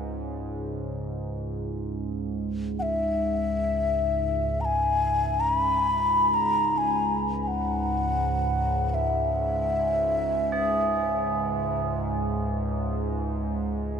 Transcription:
Already playing: synth drone C#2 G#2
1.71 synth drone C#2 G#2
2.79 xiao E5 F#5
4.61 xiao A#5
4.65 xiao G#5
5.40 xiao A#5
5.56 xiao B5
6.34 xiao A#5
6.78 xiao G#5
7.43 xiao G#5
7.48 xiao F#5
8.89 xiao F#5
8.94 xiao E5
10.52 tubular bells G#4

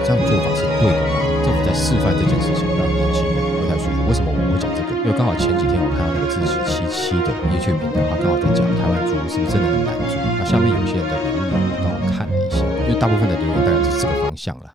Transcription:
Already playing: double bass section C#2, cello section C#3, trombone section C#3 F#3, french horn section C#4 C#5, viola section B4, violin section B4 C#5
0.18 double bass section C#2, cello section C#3, timpani C#3, trombone section D#3 G#3, french horn section B3, viola section G#4, violin section G#4 G#5 D#6
0.45 violin section B4 B5
0.58 violin section F6
0.69 double bass section C#2, cello section C#3, violin section G#4 G#5 D#6, viola section A#4
0.88 violin section D#6
0.95 violin section B4 B5
1.05 violin section C#6
1.21 double bass section C#2, cello section C#3, viola section G#4, violin section G#4 G#5 B5
1.46 violin section B4 A#5 B5
1.73 double bass section C#2, cello section C#3, violin section G#4 G#5, viola section B4
1.97 violin section B4 B5 D#6
2.24 double bass section C#2, cello section C#3, timpani C#3, trombone section F3, french horn section C#4 G#4, violin section F4 F5 C#6, viola section C#5
2.53 violin section G#4 D#5
2.78 double bass section C#2, cello section C#3, violin section F4 F5
3.05 violin section G#4 D#5
3.30 double bass section C#2, cello section C#3, violin section F4 F5
3.57 violin section G#4 D#5
3.82 double bass section C#2, cello section C#3, french horn section C#4, viola section C#4, violin section F4 C#5 F5
4.08 viola section F4, french horn section F4, violin section G#4 D#5 F5
4.34 double bass section C#2, cello section C#3, trombone section F3 G#3, french horn section C#4, viola section C#4, violin section F4 C#5
4.60 double bass section C#2, cello section C#3, french horn section D#4, viola section D#4, violin section D#5
4.85 french horn section F4, viola section F4, violin section F5
5.03 french horn section C#4, viola section C#4, violin section C#5
5.20 viola section D#4, french horn section D#4, violin section D#5
5.35 double bass section C#2, cello section C#3, trombone section F3 G#3, french horn section F4, viola section F4, violin section F5
5.64 double bass section C#2, cello section C#3
5.76 viola section D#4, french horn section D#4, violin section D#5
5.88 double bass section C#2, cello section C#3, french horn section C#4, viola section C#4, violin section C#5
6.14 double bass section C#2, cello section C#3, french horn section F4, viola section F4, violin section F5
6.40 double bass section D#2, cello section D#3, trombone section F#3 A#3, french horn section F4, viola section F4, violin section C5 F5
6.65 double bass section D#2, cello section D#3, french horn section D#4, viola section D#4, violin section D#5
6.91 french horn section F#4, viola section F#4, violin section A#4 F#5
7.08 viola section F4, french horn section F4, violin section F5
7.24 viola section D#4, french horn section D#4, violin section D#5
7.41 double bass section D#2, cello section D#3, trombone section F#3 A#3, french horn section C4, viola section C4, violin section C5
7.69 double bass section D#2, cello section D#3
7.80 viola section A#3, french horn section A#3, violin section A#4
7.92 double bass section D#2, cello section D#3, french horn section D#4, viola section D#4, violin section D#5
8.19 double bass section D#2, cello section D#3, french horn section F4, viola section F4, violin section F5
8.43 double bass section A#1, cello section A#2, timpani A#2, trombone section F3 A#3, viola section C#4, french horn section C#4, violin section A#4 C#5
8.69 double bass section A#1, cello section A#2, viola section D#4, french horn section D#4, violin section D#5
8.95 viola section F4, french horn section F4, violin section F5
9.11 viola section C#4, violin section C#5
9.15 french horn section C#4
9.28 viola section D#4, french horn section D#4, violin section D#5
9.45 double bass section A#1, cello section A#2, trombone section F3 A#3, viola section F4, violin section C#5 F5
9.49 french horn section F4
9.73 double bass section A#1, cello section A#2
9.84 viola section D#4, french horn section D#4, violin section D#5
9.97 double bass section A#1, cello section A#2, viola section C#4, violin section C#5 F5
10.01 french horn section C#4
10.22 double bass section A#1, cello section A#2, viola section F4, french horn section F4, violin section F5
10.49 double bass section F#1, cello section F#2, trombone section F#3 A#3, viola section F4, french horn section F4, violin section A#4 F5
10.74 double bass section F#1, cello section F#2, french horn section D#4, viola section D#4, violin section D#5
10.99 viola section F4, french horn section F4, violin section C#5 F5
11.16 viola section D#4, violin section D#5
11.20 french horn section D#4
11.33 viola section C#4, french horn section C#4, violin section C#5
11.50 double bass section F#1, cello section F#2, trombone section F#3 A#3, viola section C4, french horn section C4, violin section C5 D#5
11.76 double bass section F#1, cello section F#2
11.88 viola section A#3, french horn section A#3, violin section A#4
12.01 double bass section F#1, cello section F#2, violin section C#5
12.26 double bass section F#1, cello section F#2, violin section C5
12.51 double bass section C#2, cello section C#3, trombone section F3 G#3, viola section C#4, french horn section C#4, violin section A#4 C#5
12.77 double bass section C#2, cello section C#3, viola section D#4, french horn section D#4, violin section D#5
13.03 viola section F4, french horn section F4, violin section G#4 F5
13.18 viola section C#4, violin section C#5
13.23 french horn section C#4
13.36 viola section D#4, french horn section D#4, violin section D#5
13.53 double bass section C#2, cello section C#3, trombone section F3 G#3, viola section F4, french horn section F4, violin section C#5 F5
13.79 double bass section C#2, cello section C#3
14.04 double bass section C#2, cello section C#3, viola section G#4, french horn section G#4, violin section G#5

